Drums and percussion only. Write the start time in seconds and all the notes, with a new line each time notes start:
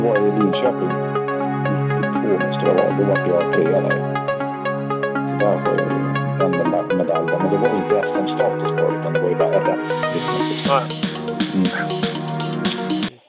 10.65 snare, closed hi-hat
10.78 closed hi-hat
10.90 open hi-hat
11.03 snare
11.15 closed hi-hat
11.28 closed hi-hat
11.40 snare, open hi-hat
11.53 closed hi-hat
11.65 snare, closed hi-hat
11.78 closed hi-hat
11.90 open hi-hat
12.03 snare
12.15 closed hi-hat
12.28 closed hi-hat
12.40 open hi-hat
12.53 closed hi-hat
12.65 snare, closed hi-hat
12.78 closed hi-hat
12.90 open hi-hat
13.03 snare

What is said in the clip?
var jag i Linköping 92 måste det vara. Då var jag trea där. Mm. Så där har jag ju en meda- medalj då. Men då var det inte SM-status på det utan det var ju bara RM. Riksmästerskap. Ja. Mm. Precis,